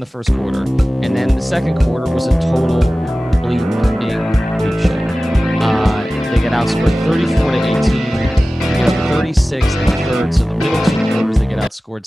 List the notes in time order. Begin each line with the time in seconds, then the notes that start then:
0.28 C2 C3, kick, closed hi-hat
0.53 G3, closed hi-hat
0.66 C2, closed hi-hat
0.77 C4, kick, cross-stick, closed hi-hat
1.04 G2 E4, closed hi-hat
1.17 closed hi-hat
1.29 C2 C4, kick, closed hi-hat
1.55 G3, closed hi-hat
1.67 E2
1.80 E4, kick, cross-stick, closed hi-hat
2.05 E2 C4, closed hi-hat
2.19 closed hi-hat
2.31 E2 E3, kick, closed hi-hat
2.56 G3, closed hi-hat
2.69 E2, closed hi-hat
2.81 B3, kick, cross-stick, closed hi-hat
3.07 B1 E4, closed hi-hat
3.33 E2 B3, kick, closed hi-hat
3.59 G3, closed hi-hat
3.70 A2, closed hi-hat
3.84 E4, kick, cross-stick, closed hi-hat
4.09 A1 A2, closed hi-hat
4.34 A1 A2, kick, closed hi-hat
4.59 A3, closed hi-hat
4.71 A1, closed hi-hat
4.84 C4, kick, snare, closed hi-hat
5.09 E2 E4, closed hi-hat
5.23 closed hi-hat
5.35 A1 C4, kick, closed hi-hat
5.60 A3, closed hi-hat
5.72 D2
5.85 E4, kick, snare, closed hi-hat
6.10 D2 C4, closed hi-hat
6.24 closed hi-hat
6.36 A1 A2, kick, closed hi-hat
6.61 A3, closed hi-hat
6.74 A1, closed hi-hat
6.86 C4, kick, snare, closed hi-hat
7.11 E2 E4, closed hi-hat
7.37 A1 C4, kick, closed hi-hat
7.61 A3, closed hi-hat
7.74 D2, closed hi-hat
7.86 E4, kick, snare, closed hi-hat
8.11 F#1 C4, snare
8.24 floor tom
8.37 E1, kick, crash
8.61 E3 G3 B3 E4, closed hi-hat
8.74 B1, closed hi-hat
8.86 E3 G3 B3 E4, snare, closed hi-hat
8.99 E1
9.12 closed hi-hat
9.37 E1, kick, closed hi-hat
9.61 G1 E3 G3 B3 E4, kick, closed hi-hat
9.86 E3 G3 B3 E4, kick, snare, closed hi-hat
9.99 G1
10.13 snare, closed hi-hat
10.23 E2
10.36 A1, kick, closed hi-hat
10.61 E3 A3 C4 E4, closed hi-hat
10.73 A1, closed hi-hat
10.86 E3 A3 C4 E4, snare, closed hi-hat
10.98 A2
11.11 closed hi-hat
11.36 C2, kick, closed hi-hat
11.61 E3 A3 C4 E4, closed hi-hat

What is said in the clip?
the first quarter. And then the second quarter was a total bleep being bleep show. Uh, they get outscored 34 to 18. They give up 36 in the third. So the middle two quarters, they get outscored